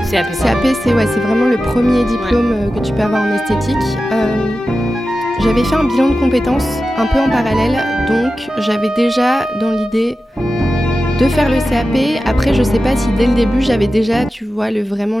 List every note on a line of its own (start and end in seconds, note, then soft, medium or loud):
0.00 0.11 F2 soft
0.00 0.12 F2 soft
0.00 0.12 F3 soft
0.00 0.12 G#3 soft
0.00 0.11 C4 soft
0.00 0.86 F4 medium
0.00 0.12 G4 soft
0.16 0.26 G5 medium
0.38 0.58 C2 soft
0.38 0.59 C2 soft
0.38 0.59 C3 soft
0.38 0.59 F3 soft
0.38 0.59 G#3 soft
0.38 0.59 C4 soft
0.38 0.59 G4 soft
0.38 0.46 D#5 medium
0.53 0.85 D5 medium
0.85 1.05 G1 medium
0.85 1.06 G1 medium
0.85 1.06 G2 medium
0.85 1.06 D#3 medium
0.85 1.06 G3 soft
0.85 1.06 C4 soft
0.85 1.06 G4 medium
0.85 1.83 G4 medium
0.85 1.54 C5 medium
1.57 1.78 G1 soft
1.57 1.78 G2 soft
1.57 1.78 D#3 soft
1.57 1.78 G3 soft
1.57 1.78 C4 soft
1.57 1.78 G4 soft
1.57 1.71 D#5 soft
1.81 2.02 G1 soft
1.81 2.02 G2 soft
1.81 2.03 D3 soft
1.81 2.02 G3 soft
1.81 2.02 B3 soft
1.81 2.54 F4 medium
1.81 2.03 G4 soft
1.86 2.52 D5 medium
2.30 2.50 D2 soft
2.30 2.50 D3 soft
2.30 2.50 G3 soft
2.30 2.50 B3 soft
2.30 2.50 G4 soft
2.60 2.64 A1 soft
2.60 2.66 A1 soft
2.65 2.70 A#1 soft
2.65 2.72 A#1 soft
2.71 2.77 B1 soft
2.71 2.76 B1 soft
2.77 2.97 C2 medium
2.77 2.97 C3 medium
2.77 2.97 D#3 soft
2.77 2.97 A#3 soft
2.77 2.97 C4 soft
2.77 3.69 D#4 medium
2.77 2.97 G4 medium
3.04 3.09 D#5 medium
3.15 3.51 G5 medium
3.49 3.69 G1 soft
3.49 3.70 G2 soft
3.49 3.69 D#3 soft
3.49 3.69 A#3 soft
3.49 3.69 C4 soft
3.49 3.70 G4 soft
3.49 3.61 A#5 medium
3.72 3.93 C2 soft
3.72 3.94 C3 soft
3.72 3.93 D#3 soft
3.72 3.94 G#3 soft
3.72 3.94 C4 soft
3.72 3.94 F4 soft
3.72 4.68 G4 medium
3.72 3.85 A#5 medium
3.98 4.08 G#5 medium
4.20 4.40 C2 soft
4.20 4.41 C3 soft
4.20 4.40 D#3 soft
4.20 4.40 G#3 soft
4.20 4.41 C4 soft
4.20 4.41 F4 soft
4.67 4.87 A#1 medium
4.67 4.88 A#1 medium
4.67 4.87 A#2 medium
4.67 4.87 D3 soft
4.67 4.87 A#3 soft
4.67 4.87 C4 soft
4.67 5.61 F4 medium
4.67 4.88 F4 medium
4.95 4.99 G#5 medium
5.07 5.41 A#5 medium
5.38 5.58 F1 soft
5.38 5.58 F2 soft
5.38 5.58 D3 soft
5.38 5.58 A#3 soft
5.38 5.58 C4 soft
5.38 5.58 F4 soft
5.42 5.63 D6 medium
5.61 5.82 G1 soft
5.61 5.82 G2 soft
5.61 5.81 D3 soft
5.61 5.81 G3 soft
5.61 5.82 B3 soft
5.61 5.82 F4 soft
5.61 6.52 F4 medium
5.61 5.85 D6 medium
5.89 5.99 B5 medium
6.09 6.29 D2 soft
6.09 6.29 D3 soft
6.09 6.29 G3 soft
6.09 6.29 B3 soft
6.09 6.29 F4 soft
6.38 6.44 B1 soft
6.38 6.43 B1 soft
6.44 6.50 C2 soft
6.50 6.56 C#2 medium
6.55 6.76 D2 medium
6.55 6.76 D3 medium
6.55 6.76 A3 medium
6.55 6.76 C4 soft
6.55 7.52 E4 medium
6.55 6.76 F#4 medium
6.82 6.92 F#5 medium
6.96 7.26 G5 medium
7.25 7.46 A1 soft
7.25 7.47 A1 soft
7.25 7.46 A2 soft
7.25 7.46 D3 soft
7.25 7.46 A3 soft
7.25 7.46 C4 soft
7.25 7.46 F#4 soft
7.31 7.40 A5 medium
7.50 7.70 G1 medium
7.50 7.70 G1 soft
7.50 7.70 G2 soft
7.50 7.70 D3 soft
7.50 7.70 G3 soft
7.50 7.70 B3 soft
7.50 8.45 D4 medium
7.50 7.70 F4 soft
7.50 7.63 B5 medium
7.77 8.19 G5 medium
7.98 8.18 D2 soft
7.98 8.18 D3 soft
7.98 8.18 G3 soft
7.98 8.18 B3 soft
7.98 8.18 F4 soft
8.24 8.34 F5 medium
8.48 9.86 D#5 medium
10.36 10.56 A#1 soft
10.36 10.57 A#1 soft
10.36 10.57 A#2 soft
10.36 10.56 D#3 soft
10.36 10.57 G#3 soft
10.36 10.57 A#3 soft
10.36 11.34 F4 medium
10.36 10.57 F4 soft
10.59 11.72 F1 medium
10.59 11.73 F1 medium
10.59 11.73 F2 medium
10.59 11.72 D#3 medium
10.59 11.73 G#3 soft
10.59 11.73 A#3 medium
10.63 11.74 F4 medium
11.32 11.69 D#4 medium
11.67 12.02 A#3 medium
11.78 11.98 A#1 soft
11.78 11.98 A#1 medium
11.78 11.98 A#2 soft
11.78 11.98 D#3 soft
11.78 11.98 G#3 soft
11.78 11.98 A#3 soft
11.78 11.98 F4 soft
12.02 12.28 A#3 medium
12.24 12.45 C2 soft
12.24 12.45 C2 medium
12.24 12.45 C3 soft
12.24 12.45 G3 soft
12.24 12.45 A#3 soft
12.24 12.52 C4 medium
12.24 12.45 D#4 soft
12.47 13.60 G1 medium
12.47 13.60 G2 medium
12.47 13.59 C3 medium
12.47 13.60 G3 medium
12.47 12.75 G#3 medium
12.47 13.61 A#3 medium
12.47 13.61 D#4 medium
12.73 13.21 A#3 medium
13.20 13.66 C4 medium
13.65 13.86 C2 soft
13.65 13.86 C2 medium
13.65 13.86 C3 soft
13.65 13.86 G3 soft
13.65 13.86 A#3 soft
13.65 13.86 D#4 soft
14.12 14.29 D2 soft
14.12 14.29 D2 medium
14.12 14.29 D3 soft
14.12 14.29 F3 soft
14.12 14.29 G#3 soft
14.12 14.29 F4 soft
14.17 14.29 D4 medium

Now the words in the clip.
CAP, CAP c'est ouais, vraiment le premier diplôme que tu peux avoir en esthétique. j'avais fait un bilan de compétences un peu en parallèle, donc j'avais déjà dans l'idée de faire le CAP. Après, je ne sais pas si dès le début, j'avais déjà, tu vois, le, vraiment